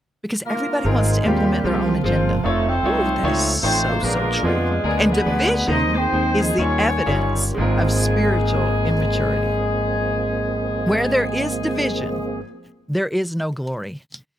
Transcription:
0.46 bass clarinet A#3, horn section D#4 F4 A#4
0.71 bass clarinet A#3
0.84 fingered electric bass G#1, grand piano G#2 G#3 C4 F4 A#4, bass clarinet G#3, tonewheel organ A#3 C4 F4 A#4, horn section C4 F4 G#4
1.24 fingered electric bass D#2, bass clarinet G3, grand piano G#3 C4 F4 G4, horn section A#3 C4 G4
1.64 fingered electric bass C2, bass clarinet F3, grand piano G#3 C4 F4 G4, horn section A#3 C4 F4
2.03 fingered electric bass G1, bass clarinet F3, grand piano G#3 C4 F4 C5, horn section A#3 C4 F4
2.43 fingered electric bass F1, tonewheel organ F3 C4 D#4 A4, grand piano A3 D#4 F4 C#5, bass clarinet A3, horn section C4 D#4 A4
2.68 bass clarinet C4, horn section D#4 A4 C5
2.83 fingered electric bass C2, grand piano A3 D#4 F4 C#5
3.23 fingered electric bass C#2, grand piano A3 D#4 F4 C#5
3.62 fingered electric bass A1, grand piano A3 D#4 F4 C#5, bass clarinet C4, horn section D#4 A4 C5
3.88 bass clarinet A#3
4.02 fingered electric bass A#1, grand piano A#2 G#3 B3 D4 A#4, tonewheel organ G#3 D4 G#4, horn section D4 F4 A#4
4.43 fingered electric bass F2, grand piano G#3 B3 D4 F4, bass clarinet G#3, horn section B3 D4 G#4
4.69 bass clarinet G#3
4.84 fingered electric bass D2, grand piano G#3 B3 D4 A#4, horn section B3 D4 G#4
5.10 bass clarinet B3, horn section D4 G#4 B4
5.25 fingered electric bass D2, grand piano G#3 B3 D4 B4
5.51 bass clarinet B3, horn section B4
5.67 fingered electric bass D#2, grand piano D#3 G#3 C4 D#4 C5, tonewheel organ D#3 G#3 A#3 G#4, horn section G#4 C5 D#5
5.71 tonewheel organ C4, bass clarinet D#4
5.94 bass clarinet C4, horn section D#4 G#4 C5
6.12 fingered electric bass D#2, grand piano G#3 C4 D#4 C5
6.39 bass clarinet G#3, horn section G#4
6.58 fingered electric bass D#2, tonewheel organ D#3 G3 C#4 F4, grand piano D#3 G3 D#4 F4 C#5, horn section F4 G4 C#5
6.62 bass clarinet C#4
7.06 fingered electric bass G1, grand piano G3 D#4 F4 C#5
7.55 grand piano G#1 G#3 C4, fingered electric bass G#1, tonewheel organ F3 A#3 C4 G#4, bass clarinet G#3, horn section G#4
7.59 grand piano F4 A#4

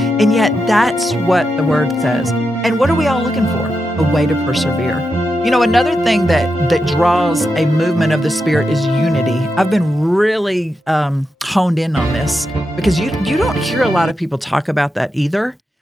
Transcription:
Already playing: cello section A#2, felt piano G3 G4, french horn section C#4, viola section A#4 F5
0.12 synth pluck C#4
0.25 synth pluck A#3, viola section A#4 F5
0.40 synth pluck F4
0.54 cello section A#2, synth pluck A#3, french horn section F4, viola section A#4 F5
0.70 synth pluck F4
0.82 felt piano C4 C5, viola section A#4 F5, synth pluck A#4
0.98 synth pluck A#3
1.11 cello section A#2, french horn section C#4, viola section A#4 F5, synth pluck A#4
1.40 synth pluck A#3, viola section A#4 F5
1.55 synth pluck C#4
1.69 cello section A#2, synth pluck A#3, french horn section C4, viola section A#4 F5
1.84 synth pluck F4
1.97 synth pluck F4, viola section A#4 F5
2.12 synth pluck A#3
2.25 cello section A#2, french horn section A#3, viola section A#4 F5
2.41 synth pluck C#4
2.54 synth pluck A#3, viola section A#4 F5
2.69 synth pluck F4
2.83 cello section F2, synth pluck F3, french horn section A3, viola section C5 F5
2.97 synth pluck C4
3.11 synth pluck F4, viola section C5 F5
3.26 synth pluck F3
3.40 cello section F2, synth pluck F4, viola section C5 F5
3.68 synth pluck F3, felt piano F4 F5, viola section C5 F5
3.84 synth pluck A3
3.97 cello section F2, synth pluck F3, french horn section D4, viola section C5 F5
4.13 synth pluck C4
4.26 synth pluck C4, viola section C5 F5
4.41 synth pluck F3
4.54 cello section F2, french horn section C4, viola section C5 F5, felt piano D5
4.69 synth pluck A3
4.83 synth pluck F3, viola section C5 F5
4.98 synth pluck C4
5.11 cello section F2, synth pluck F3, french horn section F4, viola section C5 F5
5.27 synth pluck C4
5.40 synth pluck F4, viola section C5 F5
5.55 synth pluck F3
5.69 cello section F2, viola section C5 F5
5.97 synth pluck F3, viola section C5 F5
6.12 synth pluck A3
6.25 cello section F2, synth pluck F3, french horn section F4, viola section C5 F5
6.40 synth pluck C4
6.54 synth pluck C4, viola section C5 F5
6.69 synth pluck F3
6.83 cello section F2, french horn section A4, viola section C5 F5
6.97 synth pluck A3
7.12 synth pluck F3, french horn section D4, viola section C5 F5
7.26 synth pluck C4
7.40 cello section A2, synth pluck A3, felt piano C4 C5, french horn section E4, viola section C5 E5
7.55 synth pluck E4
7.69 synth pluck A4, viola section C5 E5
7.84 synth pluck A3
7.97 cello section A2, synth pluck A4, viola section C5 E5
8.26 synth pluck A3, viola section C5 E5
8.41 synth pluck C4
8.54 cello section A2, synth pluck A3, french horn section E4, viola section C5 E5
8.69 synth pluck E4
8.83 synth pluck E4, viola section C5 E5
8.98 synth pluck A3
9.11 cello section A2, viola section C5 E5
9.27 synth pluck C4
9.39 synth pluck A3, viola section C5 E5
9.55 synth pluck E4
11.96 double bass section D2, trombone section A2 D4, cello section D3, synth pluck D3, viola section F3 A3, violin section D4 F4 F5, felt piano A4, taiko
12.25 double bass section D2, cello section D3, viola section F3 A3, synth pluck F3, violin section A3 D4
12.54 double bass section D2, cello section D3, synth pluck D3, viola section F3 A3, violin section D4 F4
12.83 double bass section D2, cello section D3, viola section F3 A3, synth pluck F3, violin section A3 D4, taiko
12.97 cello section D3, synth pluck D3, viola section F3 A3, violin section D4 F4
13.11 double bass section D2, cello section D3, viola section F3 A3, synth pluck D4, violin section D4 F4 D5
13.26 cello section D3, viola section F3 A3, violin section A3 D4, synth pluck D4
13.39 double bass section D2, cello section D3, synth pluck D3, viola section F3 A3, violin section D4 F4
13.54 cello section D3, viola section F3 A3, synth pluck F3, violin section D4 F4
13.83 cello section D3, synth pluck D3, viola section F3 A3, violin section D4 F4

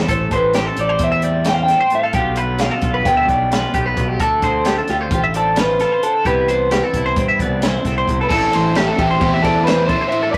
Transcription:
Already playing: clean electric guitar G3 E4
0.08 fingered electric bass A1, clean electric guitar A2 A4 C5, kick, closed hi-hat
0.31 fingered electric bass A1, clean electric guitar G3 C5, kick, closed hi-hat
0.35 clean electric guitar B4
0.53 clean electric guitar C4 G4 C5, snare, closed hi-hat
0.66 clean electric guitar A4
0.77 fingered electric bass A1, clean electric guitar G4, closed hi-hat
0.81 clean electric guitar D5
0.89 clean electric guitar C5
0.99 fingered electric bass E2, clean electric guitar C4, kick, closed hi-hat
1.04 clean electric guitar E5
1.12 clean electric guitar E5
1.22 clean electric guitar G3 D5, closed hi-hat
1.45 clean electric guitar G4 C5, snare, closed hi-hat
1.49 clean electric guitar G5
1.54 clean electric guitar F5
1.63 clean electric guitar G5
1.68 clean electric guitar C4 A4, snare, closed hi-hat
1.80 clean electric guitar C5
1.90 clean electric guitar A2, closed hi-hat
1.95 clean electric guitar F5
2.04 clean electric guitar A4
2.13 fingered electric bass B1, clean electric guitar B2 D3 G3 G4, kick, closed hi-hat
2.18 clean electric guitar B3 F4
2.36 clean electric guitar G3 B4, closed hi-hat
2.58 clean electric guitar B3 G4 F5, snare, closed hi-hat
2.71 clean electric guitar A4
2.82 fingered electric bass B1, clean electric guitar F4, kick, closed hi-hat
2.94 clean electric guitar B4
3.05 fingered electric bass D2, clean electric guitar B3 G5, kick, snare, closed hi-hat
3.17 clean electric guitar E5
3.28 fingered electric bass B1, clean electric guitar G3 D5, kick, closed hi-hat
3.52 clean electric guitar F4 B4, snare, closed hi-hat
3.74 fingered electric bass B1, clean electric guitar B3 G4, kick, closed hi-hat
3.86 clean electric guitar B4
3.97 fingered electric bass B1, clean electric guitar B2, kick, closed hi-hat
4.09 clean electric guitar G4
4.20 fingered electric bass D2, clean electric guitar D3 A4, kick, closed hi-hat
4.42 fingered electric bass D2, clean electric guitar C4 C5, kick, closed hi-hat
4.65 clean electric guitar F4 G4, snare, closed hi-hat
4.78 clean electric guitar A4
4.88 fingered electric bass D2, clean electric guitar F4 G4, snare, closed hi-hat
5.01 clean electric guitar C5
5.11 fingered electric bass A1, clean electric guitar F4 G4, kick, closed hi-hat
5.24 clean electric guitar E5
5.34 clean electric guitar C4 A4 D5, closed hi-hat
5.56 clean electric guitar F4 B4 C5, snare, closed hi-hat
5.80 clean electric guitar F4 A4, snare, closed hi-hat
5.92 clean electric guitar C5
6.03 clean electric guitar D3 A4, closed hi-hat
6.14 clean electric guitar A4
6.25 fingered electric bass C2, clean electric guitar C3 E3 B3 C4 G4 B4, kick, closed hi-hat
6.30 clean electric guitar E4
6.48 clean electric guitar B3 C5, closed hi-hat
6.71 clean electric guitar C4 G4, snare, closed hi-hat
6.83 clean electric guitar A4
6.94 fingered electric bass C2, clean electric guitar E4, kick, closed hi-hat
7.06 clean electric guitar C5
7.16 fingered electric bass G2, clean electric guitar C4, kick, closed hi-hat
7.28 clean electric guitar E5
7.39 fingered electric bass C2, clean electric guitar B3 D5, kick, closed hi-hat
7.62 clean electric guitar E4 C5, snare, closed hi-hat
7.85 fingered electric bass C2, clean electric guitar C4 A4, kick, snare, closed hi-hat
7.98 clean electric guitar C5
8.08 fingered electric bass C2, clean electric guitar C3, kick, closed hi-hat
8.21 clean electric guitar A4 B4
8.29 fingered electric bass A1, overdriven electric guitar A2 E3 A3 C4 E4, clean electric guitar A4, kick, crash
8.52 fingered electric bass A1, overdriven electric guitar A3 C4 E4, clean electric guitar C5, snare, ride
8.75 overdriven electric guitar A2 E3 A3 C4 E4, clean electric guitar G4, snare, ride
8.88 clean electric guitar A4
8.97 fingered electric bass A1, overdriven electric guitar A3 C4 E4, clean electric guitar G4, kick, ride
9.11 clean electric guitar C5
9.20 fingered electric bass E2, overdriven electric guitar E3 A3 C4 E4, clean electric guitar G4, kick, ride
9.34 clean electric guitar E5
9.42 overdriven electric guitar A2 E3 A3 C4 E4, clean electric guitar A4 D5, kick, snare, ride
9.64 overdriven electric guitar E3 A3, clean electric guitar B4 C5, ride
9.68 overdriven electric guitar C4 E4, snare
9.86 overdriven electric guitar E4, clean electric guitar A4 C5, kick, ride
9.90 overdriven electric guitar A3 C4
10.01 clean electric guitar C5
10.09 overdriven electric guitar A2 E3, clean electric guitar E5, ride
10.13 overdriven electric guitar A3 C4 E4
10.23 clean electric guitar A4
10.31 fingered electric bass B1, overdriven electric guitar B2, clean electric guitar B4 D5, kick, ride

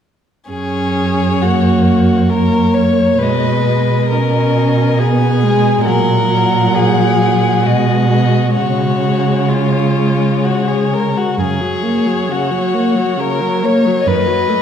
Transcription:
0.50 cello F#2, viola C#4, violin G#4 C#5
1.42 viola A#3, violin F#4
2.30 viola A#3, violin A#4 C#5
2.74 violin C#5
3.18 cello B2, viola G#3, violin B4
3.23 violin D#5
3.67 violin D#5
4.10 viola C#4, violin A#4
4.98 viola B3, violin G#4 G#5
5.43 viola G#3
5.85 cello A#2, viola F#3, violin A#4 F#5
6.29 viola F#3
6.74 violin G#4
7.63 cello B2, viola G#3, violin F#4 D#5
8.13 violin D#5
8.55 cello C#3, viola G#3, violin F#4
8.59 violin C#5
9.48 violin F4
10.44 violin F#4
10.68 violin G#4
10.93 violin A#4
11.17 violin F#4
11.38 cello F#2, viola C#3, violin G#4 C#5
11.61 viola F#3
11.83 viola A#3
12.06 viola F#3
12.29 viola C#3, violin F#4
12.51 viola F#3
12.74 viola A#3
12.95 viola F#3
13.17 viola C#3, violin A#4
13.41 viola F#3
13.63 viola A#3, violin C#5
13.85 viola F#3
14.06 cello F#2, viola D#3, violin B4 D#5
14.27 viola F#3
14.49 viola A3

